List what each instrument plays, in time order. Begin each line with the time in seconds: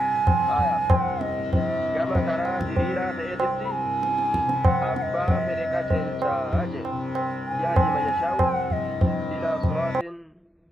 Already playing: tanpura C2 G2 C3, bansuri G#5
0.15 tanpura C3
0.27 tabla na, tabla ge
0.58 tabla ge
0.76 tanpura C2
0.90 bansuri F#5, tabla na, tabla ge
1.21 bansuri D#5, tabla te
1.38 tanpura G2
1.53 bansuri D#5, tabla tin, tabla ge
2.01 tanpura C3
2.15 tabla tin, tabla ge
2.45 tabla na
2.61 tanpura C3, tabla ke
2.77 tabla tin, tabla ge
3.22 tanpura C2
3.40 tabla na
3.65 bansuri B5
3.71 bansuri G#5
3.85 tanpura G2
4.03 tabla te
4.18 tabla te
4.34 tabla ke
4.46 tanpura C3, tabla te
4.65 bansuri F#5, tabla na, tabla ge
4.96 bansuri F#5, tabla te
5.02 bansuri D#5
5.08 tanpura C3
5.28 bansuri D#5, tabla tin, tabla ge
5.70 tanpura C2
5.90 tabla tin, tabla ge
6.22 tabla na
6.31 tanpura G2
6.53 tabla tin, tabla ge
6.85 tabla na
6.92 tanpura C3
7.15 tabla na
7.47 bansuri G#5
7.52 tanpura C3
7.76 tabla na, tabla ge
8.08 tabla te
8.14 tanpura C2
8.39 tabla na, tabla ge
8.43 bansuri F#5
8.70 bansuri D#5, tabla ge
8.75 tanpura G2
9.01 tanpura G2, tabla tin, tabla ge
9.06 bansuri D#5
9.63 tanpura C3, tabla tin, tabla ge
9.95 tabla na